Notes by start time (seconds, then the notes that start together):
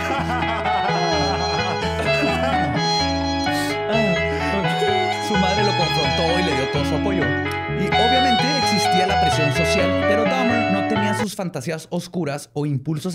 Already playing: F2 E4 G#4
0.18 E2
0.42 E4 G#4
0.65 F#4 A4 F#5
0.88 E3 G#4 B4 G#5
1.12 E2 E4 G#4
1.37 G#5
1.58 G#2 G#4 B4
1.82 E2 E4 A4
2.05 D2 E4 G#4 E5
2.29 E2 B3 E4
2.52 D4 F#4 F#5
2.76 E3 E4 G#4 G#5
2.99 E2 C#4 E4
3.23 G#5
3.46 G#1 D4 F#4
3.70 E4 G#4
3.93 D2 E5
4.16 E2 E4 G#4
4.40 F#4 A4 E5
4.64 E3 G#4 B4 F#5
4.87 G#2 E4 G#4
5.12 G#5
5.34 E2 G#4 B4
5.58 B2 E4 A4
5.81 D2 E4 G#4
6.04 E2 B3 E4
6.28 D4 F#4
6.51 E4 G#4
6.75 E2 C#4 E4
7.22 F#1 D4 F#4
7.45 E4 G#4
7.68 D2
7.92 E2 E4 G#4 F#5
8.16 F#4 A4
8.39 E3 G#4 B4 G#5
8.62 G#2 E4 G#4
8.85 F#5
9.09 E2 G#4 B4 F#5
9.32 B2 F#4 A4 E5
9.55 E2 E4 G#4 E5
9.78 F#2 C#4 E4 C#5
10.02 D4 F#4 D5
10.26 F#3 E4 G#4 E5
10.49 G#2 D4 F#4
10.96 A2 F#4 A4
11.19 G#4 B4